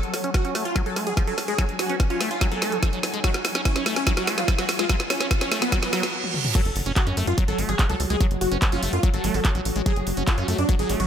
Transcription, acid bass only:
0.24 0.30 C#4 medium
0.45 0.54 C#4 medium
0.55 0.65 A3 medium
0.76 0.82 F#3 loud
0.86 0.98 F#3 medium
0.96 1.08 A3 medium
1.07 1.13 F3 medium
1.17 1.23 F3 medium
1.27 1.34 F#3 medium
1.48 1.55 G#3 medium
1.58 1.65 F#3 loud
1.90 1.96 C#4 medium
2.10 2.20 C#4 medium
2.21 2.30 A3 medium
2.41 2.48 F#3 loud
2.52 2.63 F#3 medium
2.62 2.74 A3 medium
2.72 2.79 F3 medium
2.83 2.89 F3 medium
2.93 2.99 F#3 medium
3.14 3.20 G#3 medium
3.24 3.30 F#3 loud
3.55 3.61 C#4 medium
3.76 3.85 C#4 medium
3.86 3.96 A3 medium
4.07 4.13 F#3 loud
4.17 4.29 F#3 medium
4.27 4.39 A3 medium
4.38 4.44 F3 medium
4.48 4.55 F3 medium
4.58 4.65 F#3 medium
4.79 4.86 G#3 medium
4.90 4.96 F#3 loud
5.21 5.27 C#4 medium
5.41 5.51 C#4 medium
5.52 5.61 A3 medium
5.72 5.79 F#3 loud
5.83 5.89 F#3 medium
5.93 6.03 F#3 loud
6.55 6.61 F#3 loud
6.86 6.92 C#4 medium
7.07 7.16 C#4 medium
7.17 7.27 A3 medium
7.38 7.44 F#3 loud
7.48 7.60 F#3 medium
7.58 7.70 A3 medium
7.69 7.75 F3 medium
7.79 7.86 F3 medium
7.90 7.96 F#3 medium
8.10 8.17 G#3 medium
8.21 8.27 F#3 loud
8.52 8.58 C#4 medium
8.72 8.82 C#4 medium
8.83 8.92 A3 medium
9.03 9.10 F#3 loud
9.14 9.25 F#3 medium
9.24 9.36 A3 medium
9.34 9.41 F3 medium
9.45 9.51 F3 medium
9.55 9.61 F#3 medium
9.76 9.82 G#3 medium
9.86 9.92 F#3 loud
10.17 10.23 C#4 medium
10.38 10.47 C#4 medium
10.48 10.58 A3 medium
10.69 10.75 F#3 loud
10.79 10.91 F#3 medium
10.90 11.01 A3 medium
11.00 11.06 F3 medium

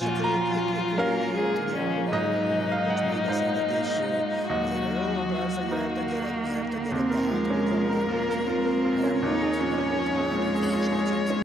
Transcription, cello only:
0.00 1.01 F3 medium
0.99 1.36 A#3 medium
1.37 1.73 G#3 medium
1.73 2.14 F3 medium
2.12 3.30 F#3 medium
3.29 3.67 G#3 medium
3.68 4.08 A#3 medium
4.09 4.51 G#3 medium
4.50 5.70 F#3 medium
5.70 6.94 A#3 medium
6.93 7.32 C4 medium
7.30 8.11 G#3 medium
8.09 8.49 A#3 medium
8.47 9.24 C4 medium
9.22 9.61 D#4 medium
9.60 10.35 C#4 medium
10.36 11.42 G#3 medium

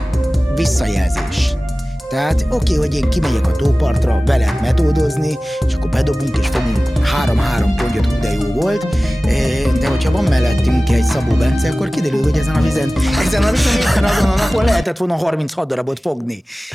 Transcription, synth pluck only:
6.96 7.37 D3 loud
7.17 8.21 F3 medium
7.38 7.78 D3 medium
7.58 8.61 G3 medium
7.79 8.20 D3 medium
7.99 8.62 A#3 medium
8.21 8.62 D3 medium
8.41 8.62 D4 medium
8.62 9.02 D#3 medium
8.82 9.86 F3 medium
9.03 9.43 D#3 medium
9.24 10.27 G#3 medium
9.45 9.85 D#3 medium
9.65 10.27 C4 medium
9.86 10.25 D#3 medium
10.06 10.27 D#4 medium
10.26 10.67 D#3 loud
10.47 11.51 G3 medium
10.68 11.10 D#3 medium
10.90 11.93 A#3 medium
11.11 11.50 D#3 medium
11.31 11.93 C4 medium
11.52 11.92 D#3 medium
11.72 11.93 D#4 medium
11.93 12.33 D#3 loud
12.13 13.17 G#3 medium
12.34 12.74 D#3 medium
12.55 13.58 A#3 medium
12.76 13.16 D#3 medium
12.97 13.58 C4 medium
13.17 13.58 D#3 medium
13.38 13.58 D#4 medium
13.58 13.99 D3 medium
13.79 14.83 F3 medium
14.00 14.40 D3 medium
14.20 14.83 G3 medium
14.41 14.82 D3 medium
14.61 14.83 A#3 medium

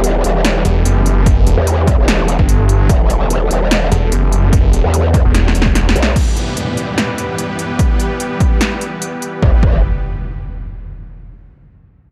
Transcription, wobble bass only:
0.00 0.23 E1 medium
0.24 0.64 E1 loud
1.57 1.97 E2 loud
1.98 2.37 E1 loud
2.89 3.49 E1 medium
3.51 3.90 E1 medium
4.84 5.23 E2 loud
5.96 6.15 B1 loud
9.42 9.54 E1 loud
9.63 9.82 E1 loud

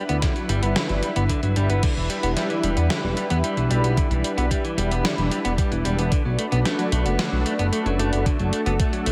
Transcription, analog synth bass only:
0.09 0.21 D2 medium
0.49 0.61 G1 medium
0.63 0.75 G1 medium
0.90 1.02 G1 medium
1.16 1.28 G1 medium
1.43 1.55 G1 medium
1.57 1.69 G1 medium
1.70 1.82 G1 medium
1.97 2.09 E1 medium
2.23 2.36 E1 medium
2.64 2.76 E1 medium
2.77 2.89 E2 medium
3.04 3.16 E1 medium
3.31 3.43 E2 medium
3.57 3.69 B1 medium
3.71 3.83 B1 medium
3.84 3.96 B1 medium
4.11 4.23 B1 medium
4.38 4.50 B1 medium
4.78 4.90 E1 medium
4.91 5.03 E1 medium
5.18 5.30 E1 medium
5.45 5.57 E1 medium
5.72 5.84 E1 medium
5.85 5.97 E1 medium
5.99 6.11 E1 medium
6.25 6.37 B1 medium
6.52 6.64 B1 medium
6.92 7.04 B1 medium
7.06 7.18 F#1 medium
7.32 7.44 B1 medium
7.59 7.71 F#1 medium
7.86 7.98 F#1 medium
7.99 8.11 F#1 medium
8.13 8.25 F#1 medium
8.40 8.52 F#1 medium
8.66 8.78 F#1 medium
9.07 9.11 B1 medium

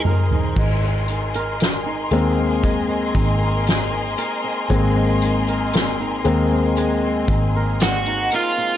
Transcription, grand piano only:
0.00 0.52 G#3 medium
0.00 0.53 G#4 soft
0.00 0.53 A#4 soft
0.00 0.53 C5 soft
2.12 2.80 G#3 soft
2.12 2.81 A#3 soft
2.12 2.81 C4 medium
4.70 5.18 G#3 soft
4.70 5.18 A#3 soft
4.70 5.18 C4 medium
6.24 7.76 G#3 medium
6.24 7.76 A#3 medium
6.24 7.77 C4 medium

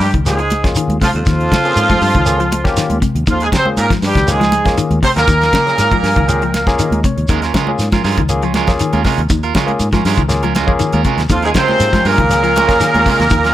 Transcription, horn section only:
0.00 0.11 G3 medium
0.00 0.11 G4 medium
0.26 0.73 G#3 medium
0.26 0.73 G#4 medium
1.04 1.09 F3 medium
1.04 1.09 F4 loud
1.15 2.99 F3 loud
1.15 2.99 F4 loud
3.30 3.41 F3 medium
3.30 3.41 F4 loud
3.43 3.48 G#3 medium
3.43 3.48 G#4 loud
3.57 3.68 C4 medium
3.57 3.68 C5 medium
3.79 3.90 A#3 medium
3.79 3.90 A#4 medium
4.06 4.28 G3 medium
4.06 4.28 G4 loud
4.31 4.76 G#3 medium
4.31 4.76 G#4 medium
5.04 5.10 C4 loud
5.04 5.10 C5 loud
5.18 7.01 A#3 loud
5.18 7.01 A#4 loud
11.32 11.43 F3 medium
11.32 11.43 F4 loud
11.45 11.50 G#3 medium
11.45 11.50 G#4 loud
11.57 12.03 C4 loud
11.57 12.03 C5 loud
12.08 13.54 A#3 loud
12.08 13.54 A#4 loud

